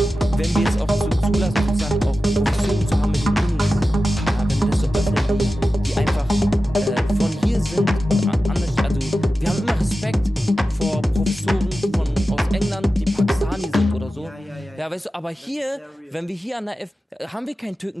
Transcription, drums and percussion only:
0.11 closed hi-hat
0.21 kick, closed hi-hat, tambourine
0.33 closed hi-hat, mid tom
0.43 open hi-hat, tambourine
0.55 snare, closed hi-hat, mid tom
0.66 kick, snare, clap, closed hi-hat, tambourine
0.78 closed hi-hat
0.89 mid tom, open hi-hat, tambourine
1.01 closed hi-hat
1.11 kick, closed hi-hat, mid tom, tambourine
1.23 closed hi-hat
1.34 kick, open hi-hat, tambourine
1.46 closed hi-hat, mid tom
1.56 kick, snare, clap, closed hi-hat, tambourine
1.68 closed hi-hat, mid tom
1.79 snare, open hi-hat, tambourine
1.91 closed hi-hat
2.01 kick, closed hi-hat, mid tom, tambourine
2.13 closed hi-hat
2.24 mid tom, open hi-hat, tambourine
2.36 closed hi-hat
2.46 kick, snare, clap, closed hi-hat, tambourine
2.53 snare, tambourine
2.58 snare, closed hi-hat, mid tom, tambourine
2.64 snare, tambourine
2.69 open hi-hat, tambourine
2.81 closed hi-hat, mid tom
2.92 kick, closed hi-hat, tambourine
3.04 closed hi-hat
3.14 mid tom, open hi-hat, tambourine
3.26 closed hi-hat
3.37 kick, snare, clap, closed hi-hat, mid tom, tambourine
3.49 closed hi-hat
3.59 snare, open hi-hat, tambourine
3.71 closed hi-hat, mid tom
3.82 kick, closed hi-hat, tambourine
3.94 closed hi-hat, mid tom
4.05 open hi-hat, tambourine
4.16 snare, closed hi-hat
4.27 kick, snare, clap, closed hi-hat, mid tom, tambourine
4.39 closed hi-hat
4.50 mid tom, open hi-hat, tambourine
4.62 closed hi-hat
4.72 kick, closed hi-hat, tambourine
4.84 closed hi-hat, mid tom
4.94 kick, open hi-hat, tambourine
5.07 closed hi-hat, mid tom
5.17 kick, snare, clap, closed hi-hat, tambourine
5.29 closed hi-hat
5.40 mid tom, open hi-hat, tambourine
5.52 closed hi-hat
5.62 kick, closed hi-hat, mid tom, tambourine
5.74 closed hi-hat
5.85 open hi-hat, tambourine
5.97 closed hi-hat, mid tom
6.07 kick, snare, clap, closed hi-hat, tambourine
6.20 closed hi-hat, mid tom
6.30 open hi-hat, tambourine
6.42 closed hi-hat
6.53 kick, closed hi-hat
6.65 closed hi-hat, mid tom
6.75 open hi-hat
6.87 closed hi-hat
6.98 kick, clap, closed hi-hat, mid tom
7.10 closed hi-hat
7.20 mid tom, open hi-hat
7.32 closed hi-hat
7.43 kick, closed hi-hat
7.55 closed hi-hat, mid tom
7.65 open hi-hat
7.77 closed hi-hat, mid tom
7.88 kick, clap, closed hi-hat
8.00 closed hi-hat
8.11 mid tom, open hi-hat
8.22 closed hi-hat
8.33 kick, closed hi-hat, mid tom
8.45 closed hi-hat
8.56 kick, open hi-hat
8.68 closed hi-hat, mid tom
8.78 kick, clap, closed hi-hat
8.90 closed hi-hat, mid tom
9.01 open hi-hat
9.13 closed hi-hat
9.23 kick, closed hi-hat, mid tom
9.35 closed hi-hat
9.46 mid tom, open hi-hat
9.58 closed hi-hat
9.68 kick, clap, closed hi-hat
9.80 closed hi-hat, mid tom
9.91 open hi-hat
10.03 closed hi-hat, mid tom
10.14 kick, closed hi-hat
10.26 closed hi-hat
10.36 mid tom, open hi-hat
10.48 closed hi-hat
10.59 kick, clap, closed hi-hat, mid tom
10.71 closed hi-hat
10.81 open hi-hat
10.93 closed hi-hat, mid tom
11.04 kick, closed hi-hat
11.16 closed hi-hat, mid tom
11.26 open hi-hat
11.38 closed hi-hat
11.49 kick, clap, closed hi-hat, mid tom
11.61 closed hi-hat
11.71 mid tom, open hi-hat
11.83 closed hi-hat
11.94 kick, closed hi-hat
12.06 closed hi-hat, mid tom
12.17 kick, open hi-hat
12.29 closed hi-hat, mid tom
12.39 kick, clap, closed hi-hat
12.51 closed hi-hat
12.62 mid tom, open hi-hat
12.74 closed hi-hat
12.84 kick, closed hi-hat, mid tom
12.96 closed hi-hat
13.07 open hi-hat
13.19 closed hi-hat, mid tom
13.29 kick, clap, closed hi-hat
13.41 closed hi-hat, mid tom
13.52 open hi-hat
13.64 closed hi-hat
13.74 snare, clap, floor tom

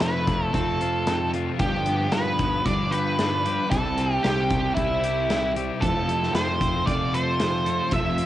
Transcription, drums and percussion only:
0.00 snare, closed hi-hat
0.28 kick, closed hi-hat
0.54 kick, closed hi-hat
0.81 closed hi-hat
1.07 snare, closed hi-hat
1.34 closed hi-hat
1.59 kick, closed hi-hat
1.86 closed hi-hat
2.12 snare, closed hi-hat
2.39 kick, closed hi-hat
2.66 kick, closed hi-hat
2.92 closed hi-hat
3.19 snare, closed hi-hat
3.46 closed hi-hat
3.72 kick, closed hi-hat
3.98 closed hi-hat
4.24 snare, closed hi-hat
4.50 kick, closed hi-hat
4.77 kick, closed hi-hat
5.04 closed hi-hat
5.30 snare, closed hi-hat
5.56 closed hi-hat
5.82 kick, closed hi-hat
6.09 closed hi-hat
6.23 snare
6.35 snare, closed hi-hat
6.61 kick, closed hi-hat
6.87 kick, closed hi-hat
7.14 closed hi-hat
7.39 snare, closed hi-hat
7.66 closed hi-hat
7.91 kick, closed hi-hat
8.18 closed hi-hat

